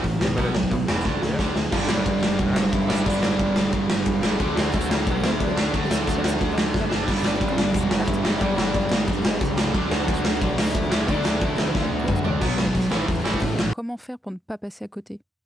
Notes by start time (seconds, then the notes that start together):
0.04 A1 A2 E3, kick, open hi-hat
0.21 C#2 A2 E3, snare
0.37 B1 B2 F#3 B3, kick, open hi-hat
0.54 B1 B2 F#3, snare
0.63 kick
0.71 B1 B2 F#3, kick, open hi-hat
0.87 E1 E2 B2 E3, snare
1.04 D2 D3 A3 D4, kick, snare
1.22 D2 D3 A3, snare
1.39 D2 D3 A3 D4, kick, snare
1.55 D2 D3 A3, snare
1.72 G1 G2 D3 G3, kick, crash
1.89 G1 D4 D5, snare
2.06 G1, kick, ride
2.23 G1, snare
2.39 E1 G2 D3 G3 F#4 F#5, kick, ride
2.56 G1, snare
2.71 G1 E4 E5, kick, ride
2.88 G2 D3 G3, snare
3.05 G1 G2 D3 G3 D4 D5, kick, ride
3.21 G1 D4 D5, snare
3.39 G1, kick, ride
3.56 G1, snare
3.72 G1 G2 D3 G3, kick, ride
3.90 G1, snare
4.06 G1, kick, ride
4.22 G2 D3 G3, snare
4.39 D2 D3 A3 D4, kick, ride
4.56 D2 F#4 F#5, snare
4.73 D2, kick, ride
4.89 D2, snare
5.06 B1 D3 A3 D4 F#4 F#5, kick, ride
5.23 D2 E4 E5, snare
5.40 D2 D4 D5, kick, ride
5.56 D3 A3 D4, snare
5.73 D2 D3 A3 D4 F#4 F#5, kick, ride
5.91 D2, snare
6.07 D2, kick, ride
6.24 D2, snare
6.39 D2 D3 A3 D4, kick, ride
6.57 D2, snare
6.74 F#1, kick, snare
6.89 D3 A3 D4, snare
7.06 G1 G2 D3 G3, kick, crash
7.23 G1 D4 D5, snare
7.41 G1, kick, ride
7.57 G1, snare
7.73 E1 G2 D3 G3 F#4 F#5, kick, ride
7.91 G1, snare
8.07 G1 E4 E5, kick, ride
8.23 G2 D3 G3, snare
8.40 G1 G2 D3 G3 D4 D5, kick, ride
8.57 G1 D4 D5, snare
8.74 G1, kick, ride
8.91 G1, snare
9.07 G1 G2 D3 G3, kick, ride
9.24 G1, snare
9.41 C#2, kick, ride
9.57 G2 D3 G3, snare
9.74 D2 D3 A3 D4, kick, ride
9.90 D2 F#4 F#5, snare
10.08 D2, kick, ride
10.24 D2, snare
10.40 B1 D3 A3 D4 F#4 F#5, kick, ride
10.58 D2 E4 E5, snare
10.75 D2, kick, ride
10.91 D3 A3 D4, snare
11.08 D2 D3 A3 D4 D5, kick, ride
11.25 D2, snare
11.41 D2 E4 E5, kick, ride
11.58 D2, snare
11.74 D2 D3 A3 D4 F#4 F#5, kick, snare
11.91 D2
12.08 D2, kick, mid tom
12.24 D3 A3 D4, floor tom
12.41 B1 B2 F#3 B3, kick, crash
12.57 B1 B2 F#3 B3, snare
12.67 kick
12.75 B1 B2 F#3 B3, kick, open hi-hat
12.91 A1 A2 E3 A3, snare
13.08 E2 A2 E3 A3, kick, open hi-hat
13.25 A1 A2 E3 A3, snare
13.34 kick
13.42 A1 A2 E3 A3, kick, open hi-hat
13.59 A#1 A2 E3 A3, snare